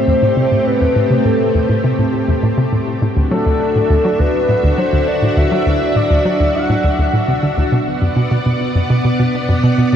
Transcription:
0.00 2.98 A3 medium
0.00 2.98 C4 medium
0.00 2.98 G4 medium
0.00 0.66 C5 loud
0.08 0.13 E2 medium
0.22 0.31 A2 loud
0.37 0.51 C3 medium
0.52 0.61 A2 medium
0.67 1.27 B4 loud
0.81 0.87 E2 medium
0.96 1.05 A2 loud
1.10 1.24 C3 medium
1.25 1.34 A2 medium
1.25 1.84 A4 medium
1.55 1.60 E2 medium
1.69 1.79 A2 medium
1.84 1.98 C3 medium
1.99 2.08 A2 medium
2.28 2.34 E2 medium
2.43 2.52 A2 loud
2.58 2.71 C3 medium
2.73 2.82 A2 medium
3.02 3.07 A2 medium
3.02 7.68 D4 medium
3.02 7.68 F#4 medium
3.02 7.68 E5 medium
3.17 3.26 D2 medium
3.31 3.45 F#3 medium
3.31 4.22 A4 medium
3.46 3.55 D2 medium
3.76 3.81 A2 medium
3.90 3.99 D2 loud
4.05 4.18 F#3 loud
4.20 4.29 D2 medium
4.20 4.80 B4 medium
4.49 4.54 A2 medium
4.64 4.73 D2 loud
4.78 4.92 F#3 medium
4.78 5.10 C5 medium
4.93 5.02 D2 medium
5.08 5.37 D5 medium
5.22 5.28 A2 medium
5.37 5.46 D2 loud
5.37 5.98 E5 loud
5.52 5.65 F#3 loud
5.67 5.76 D2 medium
5.96 6.01 A2 medium
5.96 6.57 D5 loud
6.11 6.20 D2 loud
6.25 6.39 F#3 loud
6.40 6.49 D2 medium
6.55 7.43 F#5 loud
6.69 6.75 A2 medium
6.84 6.90 D2 medium
6.99 7.08 D2 medium
7.14 7.27 A2 medium
7.28 7.34 C3 medium
7.43 7.52 D3 medium
7.57 7.63 D2 medium
7.72 7.81 B2 medium
7.72 9.95 B3 medium
7.72 9.95 D5 medium
7.72 9.95 F#5 medium
8.02 8.07 F#2 medium
8.16 8.26 B2 loud
8.31 8.37 B2 medium
8.46 8.55 B2 medium
8.75 8.81 F#2 medium
8.90 8.99 B2 medium
9.05 9.10 B2 medium
9.20 9.29 B2 medium
9.49 9.54 F#2 medium
9.64 9.73 B2 loud
9.78 9.84 B2 medium

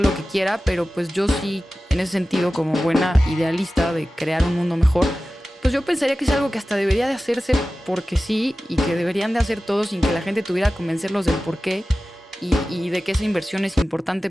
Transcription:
0.04 kick soft
0.04 snare medium
0.04 hi-hat pedal medium
0.04 ride medium
0.47 ride soft
0.66 kick soft
0.66 ride medium
1.09 ride soft
1.29 kick soft
1.29 snare medium
1.29 hi-hat pedal medium
1.29 ride medium
1.71 ride soft
1.91 kick soft
1.91 ride soft
2.34 snare soft
2.34 ride soft
2.53 hi-hat pedal medium
2.74 snare soft
2.95 snare medium
3.15 kick medium
3.15 crash medium
3.58 ride soft
3.77 kick soft
3.77 snare medium
3.77 hi-hat pedal soft
3.77 ride medium
4.20 ride soft
4.40 kick soft
4.40 snare soft
4.40 ride medium
4.83 kick soft
4.83 ride soft
5.02 kick soft
5.02 snare medium
5.02 hi-hat pedal medium
5.02 ride medium
5.45 ride soft
5.65 kick soft
5.65 ride medium
6.08 ride soft
6.28 kick soft
6.28 snare medium
6.28 hi-hat pedal soft
6.28 ride medium
6.71 ride soft
6.90 kick soft
6.90 ride medium
7.34 ride soft
7.53 kick soft
7.53 snare medium
7.53 hi-hat pedal soft
7.53 ride medium
7.96 ride soft
8.15 kick soft
8.15 ride soft
8.58 ride soft
8.78 kick soft
8.78 snare medium
8.78 hi-hat pedal soft
8.78 ride medium
9.21 ride soft
9.40 kick soft
9.40 ride medium
9.83 ride soft
10.03 kick soft
10.03 snare medium
10.03 hi-hat pedal medium
10.03 ride medium
10.45 ride soft
10.65 kick soft
10.65 ride medium
11.08 ride soft
11.28 kick soft
11.28 snare medium
11.28 hi-hat pedal soft
11.28 ride medium
11.71 ride soft
11.90 kick soft
11.90 ride medium
12.33 ride soft
12.52 kick soft
12.52 snare medium
12.52 hi-hat pedal medium
12.52 ride medium
12.95 ride soft
13.14 kick soft
13.14 ride medium
13.58 ride soft
13.77 kick soft
13.77 snare medium
13.77 hi-hat pedal soft
13.77 ride soft

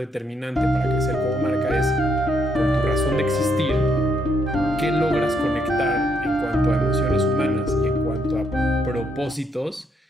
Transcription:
0.56 1.05 C2 medium
0.56 0.72 D#4 medium
0.56 1.16 F5 medium
0.84 1.00 G4 medium
1.13 1.62 G2 medium
1.13 1.29 G4 medium
1.13 1.73 D#5 medium
1.41 1.57 D#4 medium
1.69 2.44 C2 medium
1.69 1.85 G4 medium
1.69 2.00 G5 medium
1.98 2.14 D#4 medium
1.98 2.30 F5 medium
2.27 2.43 D#4 medium
2.27 2.57 D#5 medium
2.55 3.04 C2 medium
2.55 2.71 D#4 medium
2.55 3.14 D5 medium
2.84 2.99 G4 medium
3.12 3.61 G2 medium
3.12 3.28 G4 medium
3.12 3.71 C5 medium
3.40 3.56 D#4 medium
3.69 4.43 C2 medium
3.69 3.85 G4 medium
3.69 4.33 D#5 medium
3.97 4.13 D#4 medium
4.25 4.41 D#4 medium
4.47 4.56 G5 medium
4.53 5.03 G1 medium
4.53 4.70 D4 medium
4.53 5.15 F5 medium
4.82 4.98 F4 medium
5.11 5.60 D2 medium
5.11 5.27 F4 medium
5.11 5.69 D5 medium
5.39 5.55 D4 medium
5.67 6.42 G1 medium
5.67 5.83 F4 medium
5.67 6.28 G5 medium
5.96 6.12 D4 medium
6.25 6.40 D4 medium
6.25 6.56 F5 medium
6.53 7.02 C2 medium
6.53 6.69 D#4 medium
6.53 8.25 D#5 medium
6.81 6.97 G4 medium
7.10 7.59 G2 medium
7.10 7.26 G4 medium
7.38 7.54 D#4 medium
7.67 8.41 C2 medium
7.67 7.83 G4 medium
7.95 8.11 D#4 medium
8.24 8.40 D#4 medium
8.52 8.79 C2 medium
8.52 8.79 C4 medium
8.52 8.80 G5 medium

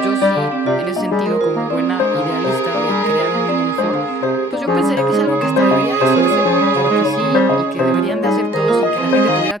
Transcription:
0.00 0.12 C4 medium
0.00 0.92 G4 medium
0.00 0.92 D5 medium
0.00 0.12 D#5 medium
0.22 0.33 G3 medium
0.22 0.41 D4 medium
0.22 0.41 D5 loud
0.37 0.48 D3 medium
0.37 0.56 F5 medium
0.52 0.71 C4 medium
0.66 0.78 C3 medium
0.66 0.86 F4 medium
0.66 0.86 D5 medium
0.96 1.07 A#3 medium
0.96 1.15 D4 medium
0.96 1.16 D#5 medium
1.11 1.22 G3 medium
1.11 4.48 G#4 medium
1.11 4.49 G#4 medium
1.11 1.30 G#4 medium
1.11 4.49 A#4 medium
1.26 1.37 G#3 medium
1.26 1.45 A#4 medium
1.41 1.60 F4 medium
1.41 1.60 C5 medium
1.56 1.67 A#3 medium
1.70 1.90 C4 medium
1.70 1.90 D5 medium
2.00 2.11 G#3 medium
2.00 2.19 D4 medium
2.00 2.19 C5 medium
2.15 2.26 D3 medium
2.15 2.34 F5 medium
2.30 2.49 C4 medium
2.44 2.56 C3 medium
2.44 2.64 G4 medium
2.44 2.64 C5 medium
2.74 2.86 A#3 medium
2.74 2.94 D4 medium
2.74 2.94 D5 medium
2.89 3.00 G3 medium
2.89 3.09 G#4 medium
3.04 3.15 G#3 medium
3.04 3.23 A#4 medium
3.19 3.38 F4 medium
3.19 3.38 C5 medium
3.34 3.45 A#3 medium
3.48 3.68 C4 medium
3.48 3.68 D5 medium
3.78 3.90 G#3 medium
3.78 3.98 D4 medium
3.78 3.98 C5 medium
3.93 4.04 D3 medium
3.93 4.13 F5 medium
4.08 4.27 C4 medium
4.23 4.34 C3 medium
4.23 4.42 G4 medium
4.23 4.42 C5 medium
4.53 4.64 A#3 medium
4.53 4.72 D4 medium
4.53 4.72 D5 medium
4.67 4.78 F3 loud
4.67 4.87 C#4 medium
4.67 4.89 G#4 soft
4.67 8.05 G#4 medium
4.67 4.87 G#4 medium
4.67 8.05 C#5 medium
4.82 4.93 G3 medium
4.97 5.08 C#3 medium
4.97 5.16 G#4 loud
4.97 5.20 G#4 medium
4.97 5.16 C5 medium
5.12 5.23 G#3 medium
5.12 5.31 D#4 medium
5.27 5.38 C#3 medium
5.27 5.51 G#4 medium
5.27 5.46 C#5 medium
5.42 5.53 D#3 medium
5.42 5.61 C4 loud
5.56 5.68 G3 loud
5.56 5.76 C5 loud
5.60 5.82 G#4 medium
5.71 5.83 C#3 medium
5.71 5.91 C#4 medium
5.71 5.91 D#5 medium
5.92 6.13 G#4 medium
6.01 6.12 C3 loud
6.01 6.20 C4 medium
6.01 6.20 C5 medium
6.16 6.27 F3 medium
6.16 6.35 F4 medium
6.22 6.44 G#4 medium
6.31 6.42 G#3 medium
6.31 6.50 C#5 medium
6.45 6.57 F3 medium
6.45 6.65 C#4 medium
6.45 6.65 G#4 medium
6.53 6.75 G#4 medium
6.60 6.71 G3 medium
6.75 6.86 C#3 medium
6.75 6.95 G#4 medium
6.75 6.95 C5 medium
6.84 7.06 G#4 medium
6.90 7.01 G#3 medium
6.90 7.10 D#4 medium
7.05 7.16 C#3 medium
7.05 7.24 C#5 medium
7.16 7.31 D#3 medium
7.16 7.37 G#4 medium
7.20 7.39 C4 medium
7.34 7.46 G3 medium
7.34 7.54 C5 loud
7.47 7.61 C#3 medium
7.47 7.69 C#4 medium
7.47 7.68 G#4 medium
7.47 7.69 D#5 medium
7.78 7.90 C3 medium
7.78 7.99 C4 medium
7.78 8.00 G#4 soft
7.78 7.99 C5 medium
7.94 8.05 F3 medium
7.94 8.14 F4 medium
8.09 8.20 G#3 medium
8.09 8.28 C#5 medium
8.23 8.35 G3 medium
8.23 8.43 D#4 medium
8.23 8.45 G#4 soft
8.23 8.43 G#4 medium
8.23 9.51 G#4 medium
8.23 9.51 D#5 medium
8.39 8.50 G#3 medium
8.53 8.65 D#3 medium
8.53 8.76 G#4 medium
8.53 8.73 A#4 loud
8.53 8.73 C5 medium
8.68 8.80 A#3 medium
8.68 8.88 F4 medium
8.83 9.07 G#4 medium
8.83 9.02 D#5 medium
8.98 9.10 F3 medium
8.98 9.17 C4 medium
9.13 9.24 G#3 medium
9.13 9.38 G#4 medium
9.13 9.32 C5 loud
9.27 9.39 D#3 medium
9.27 9.47 D#4 medium
9.27 9.47 F5 medium
9.48 9.51 G#4 medium

